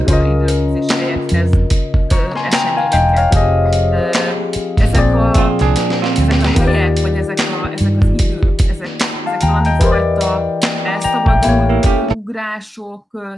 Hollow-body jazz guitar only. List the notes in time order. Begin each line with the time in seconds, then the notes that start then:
5.38 C4 F4
5.62 D4 G#4
6.02 C4 F4
11.69 A#3 E4
11.86 C#4 G4
12.10 E4 A4